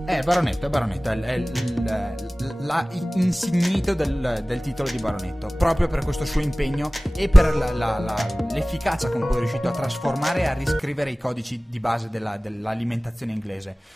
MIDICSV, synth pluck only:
0, 0, Header, 1, 2, 480
1, 0, Start_track
1, 0, Key_signature, -5, "minor"
1, 0, Tempo, 413793
1, 856, Time_signature, 4, 2, 24, 8
1, 12521, End_track
2, 0, Start_track
2, 0, Title_t, "Synth pluck"
2, 0, Program_c, 0, 84
2, 0, Note_on_c, 0, 51, 74
2, 0, Note_on_c, 0, 54, 81
2, 0, Note_on_c, 0, 58, 84
2, 135, Note_on_c, 0, 63, 90
2, 380, Note_off_c, 0, 54, 0
2, 856, Note_off_c, 0, 51, 0
2, 856, Note_off_c, 0, 63, 0
2, 858, Note_off_c, 0, 58, 0
2, 859, Note_on_c, 0, 46, 103
2, 1093, Note_on_c, 0, 49, 75
2, 1330, Note_off_c, 0, 46, 0
2, 1344, Note_on_c, 0, 46, 80
2, 1583, Note_on_c, 0, 53, 91
2, 1797, Note_off_c, 0, 46, 0
2, 1811, Note_on_c, 0, 46, 92
2, 2061, Note_on_c, 0, 58, 91
2, 2295, Note_off_c, 0, 49, 0
2, 2772, Note_off_c, 0, 46, 0
2, 2780, Note_off_c, 0, 53, 0
2, 2786, Note_on_c, 0, 46, 96
2, 3013, Note_on_c, 0, 49, 84
2, 3242, Note_off_c, 0, 46, 0
2, 3255, Note_on_c, 0, 46, 91
2, 3259, Note_off_c, 0, 58, 0
2, 3495, Note_on_c, 0, 53, 84
2, 3733, Note_off_c, 0, 46, 0
2, 3746, Note_on_c, 0, 46, 84
2, 3976, Note_on_c, 0, 58, 86
2, 4215, Note_off_c, 0, 49, 0
2, 4696, Note_off_c, 0, 53, 0
2, 4696, Note_off_c, 0, 58, 0
2, 4701, Note_off_c, 0, 46, 0
2, 8539, Note_on_c, 0, 46, 101
2, 8772, Note_on_c, 0, 49, 78
2, 9010, Note_off_c, 0, 46, 0
2, 9024, Note_on_c, 0, 46, 83
2, 9265, Note_on_c, 0, 53, 89
2, 9480, Note_off_c, 0, 46, 0
2, 9493, Note_on_c, 0, 46, 88
2, 9741, Note_on_c, 0, 58, 92
2, 9974, Note_off_c, 0, 49, 0
2, 10454, Note_off_c, 0, 46, 0
2, 10461, Note_off_c, 0, 53, 0
2, 10467, Note_on_c, 0, 46, 101
2, 10695, Note_on_c, 0, 49, 85
2, 10922, Note_off_c, 0, 46, 0
2, 10936, Note_on_c, 0, 46, 88
2, 10939, Note_off_c, 0, 58, 0
2, 11174, Note_on_c, 0, 53, 88
2, 11412, Note_off_c, 0, 46, 0
2, 11425, Note_on_c, 0, 46, 86
2, 11655, Note_on_c, 0, 58, 85
2, 11896, Note_off_c, 0, 49, 0
2, 12375, Note_off_c, 0, 53, 0
2, 12376, Note_off_c, 0, 58, 0
2, 12381, Note_off_c, 0, 46, 0
2, 12387, Note_on_c, 0, 51, 97
2, 12521, Note_off_c, 0, 51, 0
2, 12521, End_track
0, 0, End_of_file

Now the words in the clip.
È baronetto, è baronetto, è, è il- la insignito del, del titolo di baronetto, proprio per questo suo impegno e per la- la- la- l'efficacia con cui è riuscito a trasformare e a riscrivere i codici di base della- dell'alimentazione inglese.